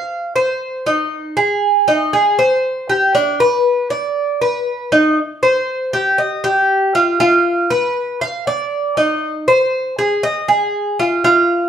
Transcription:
Already playing: F5
0.36 C5
0.86 D#4
1.37 G#4
1.88 D#4
2.13 G#4
2.39 C5
2.90 G4
3.15 D4
3.40 B4
3.90 D5
4.42 B4
4.92 D#4
5.43 C5
5.93 G4
6.18 D#5
6.44 G4
6.95 F4
7.20 F4
7.70 B4
8.21 F5
8.47 D5
8.97 D#4
9.48 C5
9.99 G#4
10.23 D#5
10.48 G#4
11.00 F4
11.24 F4

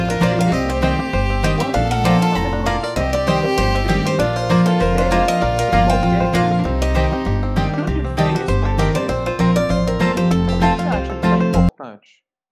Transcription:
Already playing: A1 F2 F4 A#4 C5
0.08 D4 A#4
0.20 A#1 F3 A#3 D4 F4 C5 D5 A#5
0.37 D4 F4 A#4 F5
0.46 F#4
0.52 C2 C3 C4 G4 D#5
0.69 G4 C5
0.81 D#3 G3 C4 G4 C5 D#5 G5
0.99 C4 G4
1.13 G1 G2 C5
1.30 C4
1.43 D#3 G3 C4 G4 C5 D#5 G5
1.60 C4 G4 E5
1.74 A#1 A#2 D4 A4 F5
1.91 A#4 F#5
2.04 F3 A#3 D4 F4 C5 D5 G5 A#5
2.22 F4 A5
2.35 F1 A2 A#5
2.53 D4
2.66 A#2 A#3 F4 D5 F5 A#5
2.83 A#4 D5
2.96 C2 C3 C4 G4 D#5
3.13 G4 D5
3.27 D#3 G3 C4 G4 C5 D#5 G5
3.44 C4 G4 A#4
3.58 G1 G2 G4 C5
3.75 C4 D#4
3.88 D#3 G3 C4 G4 D#5 G5
4.05 G4 C5
4.19 A#1 A#2 D4 F4 D5
4.36 A#4 C5
4.49 F3 A#3 D4 F4 A#4 C5 D5 A#5
4.66 A4 A#4
4.80 F1 F2 A#4 C5
4.98 D4 C5
5.10 F3 A#3 D4 F4 C5 D5 A#5
5.28 A#4 D#5
5.42 A#1 A#2 A#4 D5
5.59 A#4
5.72 G1 F3 A#3 D4 F4 A#4 D5 A#5
5.90 C5 G5
6.03 A1 F2 A#4
6.20 C5
6.33 A#1 F3 A#3 D4 F4 D5 F5 A#5
6.51 A#4
6.59 D4
6.64 C2 C3 C4 D#4
6.82 G4 D#5
6.94 D#3 G3 C4 G4 C5 D#5 G5
7.11 C4 G4
7.25 G1 G2 G4
7.43 C4
7.56 D#3 G3 C4 G4 D#5 G5
7.74 G4
7.87 C2 C3 G4
8.04 C4
8.17 D#3 G3 C4 G4 A4 D#5 G5
8.34 C4 F#4 G4
8.48 G1 G2 G4 C5
8.65 G4 A4
8.78 D#3 G3 C4 G4 A#4 D#5 G5
8.95 C4 G4 C5 D5
9.09 A#1 A#2 C4 C5
9.26 F4 C5
9.39 A#1 F3 A#3 C4 F4 A#4 C5 A#5
9.55 C4 F4 A#4 D5
9.69 A1 F2 F4 C5
9.87 C4 A#4
9.99 G1 F3 A#3 C4 F4 A4 A#4 C5 A#5
10.16 C4 F4 G4 C5
10.30 F1 F2 A4
10.48 C4 G4
10.60 F3 A3 C4 F4 A4 C5 A5
10.79 F4
10.92 C2 C3 C5
11.10 A4
11.22 F3 A3 C4 F4 C5 A5
11.40 C5
11.53 F1 F2 C4 F5

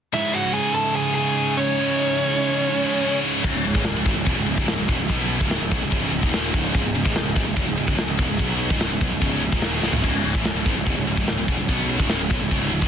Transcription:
0.13 C#2 G#2 C#3 G#3 D#4 E4 E5
0.33 F#4 F#5
0.54 G#4 G#5
0.74 A4 A5
0.96 G#4 G#5
1.14 G#2 C#3 G#4 G#5
1.19 C#2
1.37 C#2 G#2 C#3
1.57 C#4 C#5
1.79 C#2 G#2 C#3
2.81 C#2 G#2 C#3
3.01 C#2 G#2 C#3
3.44 C#1 C#2 G#2 C#3 G#3 D#4 G#4, kick, crash
3.54 C#1 C#2 G#2
3.64 C#1 C#2 G#2, ride
3.75 A1 A2 E3, kick
3.84 C#1 C#2 G#2, snare, ride
3.96 C#1 C#2 G#2
4.05 G#1 G#2 D#3, kick, ride
4.15 C#1 C#2 G#2
4.25 E1 E2 B2, kick, ride
4.36 C#1 C#2 G#2
4.46 C#1 C#2 G#2, ride
4.57 C#1 C#2 G#2, kick
4.67 C#1 C#2 G#2, snare, ride
4.77 C#1 C#2 G#2
4.88 E1 E2 B2, kick, ride
4.98 C#1 C#2 G#2
5.09 B1 B2 F#3 B3, kick, ride
5.31 ride
5.39 C#1 C#2 G#2 C#3, kick
5.51 snare, ride
5.60 C#1 C#2 G#2
5.71 B1 B2 F#3, kick, ride
5.81 C#1 C#2 G#2
5.90 C#1 C#2 G#2 C#3, kick, ride
6.12 C#1 C#2 G#2, ride
6.21 D#1 D#2 A#2 D#3, kick
6.34 snare, ride
6.53 C#1 C#2 G#2 C#3, kick, ride
6.74 C#1 C#2 G#2, kick, ride
6.84 C#1 C#2 G#2
6.95 C#1 C#2 G#2, ride
7.04 A1 A2 E3, kick
7.15 C#1 C#2 G#2, snare, ride
7.25 C#1 C#2 G#2
7.35 G#1 G#2 D#3, kick, ride
7.46 C#1 C#2 G#2
7.56 E1 E2 B2, kick, ride
7.67 C#1 C#2 G#2
7.77 C#1 C#2 G#2, ride
7.87 C#1 C#2 G#2, kick
7.98 C#1 C#2 G#2, snare, ride
8.08 C#1 C#2 G#2
8.17 E1 E2 B2, kick, ride
8.29 C#1 C#2 G#2
8.39 B1 B2 F#3 B3, kick, ride
8.60 ride
8.70 C#1 C#2 G#2 C#3, kick
8.81 snare, ride
8.90 C#1 C#2 G#2
9.01 B1 B2 F#3, kick, ride
9.12 C#1 C#2 G#2
9.21 C#1 C#2 G#2 C#3, kick, ride
9.42 C#1 C#2 G#2, ride
9.52 D#1 D#2 A#2 D#3, kick
9.62 snare, ride
9.83 C#1 C#2 G#2 C#3, snare
9.93 floor tom
10.03 C#1 C#2 G#2 C#4, kick, crash
10.15 C#1 C#2 G#2
10.24 C#1 C#2 G#2, ride
10.35 A1 A2 E3, kick
10.45 C#1 C#2 G#2, snare, ride
10.56 C#1 C#2 G#2
10.66 G#1 G#2 D#3, kick, ride
10.76 C#1 C#2 G#2
10.86 E1 E2 B2, kick, ride
10.97 C#1 C#2 G#2
11.07 C#1 C#2 G#2, ride
11.16 C#1 C#2 G#2, kick
11.26 C#1 C#2 G#2, snare, ride
11.38 C#1 C#2 G#2
11.48 E1 E2 B2, kick, ride
11.58 C#1 C#2 G#2
11.68 B1 B2 F#3 B3, kick, ride
11.89 ride
11.99 C#1 C#2 G#2 C#3, kick
12.10 snare, ride
12.20 C#1 C#2 G#2
12.30 B1 B2 F#3, kick, ride
12.41 C#1 C#2 G#2
12.51 C#1 C#2 G#2 C#3, kick, ride
12.71 C#1 C#2 G#2, ride
12.81 D#1 D#2 A#2 D#3, kick

